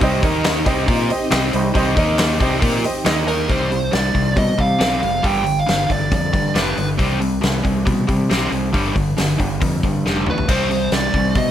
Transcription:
Already playing: C4 D#4 G4 D#5
0.00 C2 C3 G3 C4 G4 C5 D#5, kick, open hi-hat
0.21 D#2 D#3 A#3 D#4 A#4 D#5, kick, open hi-hat
0.44 snare, clap, open hi-hat
0.65 C2 C3 G3 C4 D#4 G4 C5 D#5, kick, open hi-hat
0.87 A#2 A#3 F4 A#4, kick, open hi-hat
1.10 G4 C5 D#5, muted overdriven electric guitar stroke, muted fingered electric bass stroke, open hi-hat
1.30 C2 C3 G3 C4 G4 C5 D#5, snare, clap, open hi-hat
1.53 C2 C3 G3 G4 C5 D#5, open hi-hat
1.74 C2 C3 G3 C4 G4 C5 D#5, kick, open hi-hat
1.95 D#2 D#3 A#3 D#4 A#4 D#5, kick, open hi-hat
2.19 snare, clap, open hi-hat
2.39 C2 C3 G3 C4 D#4 G4 C5 D#5, kick, open hi-hat
2.61 A#2 A#3 F4 A#4, kick, open hi-hat
2.83 G4 C5 D#5, muted overdriven electric guitar stroke, muted fingered electric bass stroke, open hi-hat
3.04 D#2 D#3 A#3 D#4 A#4 D#5, snare, clap, open hi-hat
3.26 D#4 A#4 D#5, open hi-hat
3.49 C2 C3 G3 C4 C5, kick, open hi-hat
3.71 C3 G3, open hi-hat
3.92 C2 C3 G3 D5, snare, open hi-hat
4.14 C2 C3 G3, kick, open hi-hat
4.36 B2 C3 G3 D#5, kick, open hi-hat
4.58 C3 G3 F5, kick, open hi-hat
4.79 B1 C3 G3 C4, snare, open hi-hat
5.01 F1 C3 G3 F5, open hi-hat
5.22 G1 G2 D3 G3 G5, kick, open hi-hat
5.44 G2 D3, open hi-hat
5.59 F5
5.66 G1 G2 D3, snare, open hi-hat
5.89 G1 G2 D3 D5, kick, open hi-hat
6.11 F2 G2 D3 D5, kick, open hi-hat
6.33 G2 D3, kick, open hi-hat
6.55 F1 G2 D3 G3 B4, snare, open hi-hat
6.77 G1 G2 D3, open hi-hat
6.98 C2 C3 G3 C4, kick, open hi-hat
7.20 C3 G3, open hi-hat
7.42 C2 C3 G3, snare, open hi-hat
7.63 C2 C3 G3, kick, open hi-hat
7.85 B2 C3 G3, kick, open hi-hat
8.07 C3 G3, kick, open hi-hat
8.29 B1 C3 G3 C4, snare, open hi-hat
8.51 C2 C3 G3, open hi-hat
8.73 G1 G2 D3 G3, kick, open hi-hat
8.95 G2 D3, kick, open hi-hat
9.18 G1 G2 D3, snare, open hi-hat
9.38 G1 G2 D3, kick, open hi-hat
9.60 F2 G2 D3, kick, open hi-hat
9.83 G2 D3, kick, open hi-hat
10.05 F1 G2 D3 G3, snare
10.16 high tom
10.26 D2 G2 D3 B4, mid tom
10.38 floor tom
10.48 C2 C3 G3 C4 C5, kick, open hi-hat, crash
10.70 C3 G3, open hi-hat
10.92 C2 C3 G3 D5, snare, open hi-hat
11.14 C2 C3 G3, kick, open hi-hat
11.35 B2 C3 G3 D#5, kick, open hi-hat

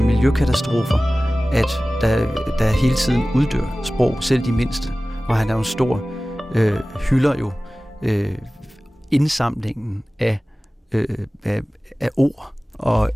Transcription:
Already playing: C2 E3 B3 C4 D4 G4 B4 E5 D6
0.54 C3 D5
0.90 C2 E5
1.47 D5
1.64 D5
2.15 C5
2.37 D5
2.71 D1 F3 A3 C4 D4 C5 F5 D6
2.76 A4
3.10 A4
3.83 G4
4.56 D1
5.30 B4
5.64 F3 G3 A3 C4 D4 A4 F5 A5
5.69 G4
6.39 D5
6.72 D#5
6.76 E5
6.95 D5
7.12 C5
8.57 F3 A3 C4 E4 G5 E6
8.62 G4
10.77 F3 C4 C#4 D#4 G#4

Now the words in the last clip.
miljøkatastrofer, at der, der hele tiden uddør sprog, selv de mindste. Og han er jo en stor øh, hylder jo øh, indsamlingen af, øh, af, af ord og,